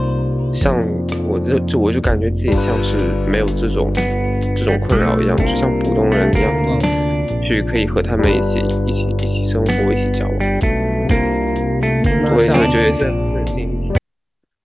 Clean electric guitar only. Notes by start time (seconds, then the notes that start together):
Already playing: C5
3.97 B3
4.69 G3
4.92 A3
5.40 A#3
6.12 A3
6.35 A#3
6.83 D4
9.69 B3
10.40 G3
10.63 A3
11.11 A#3
11.83 A3
12.06 A#3
12.54 D4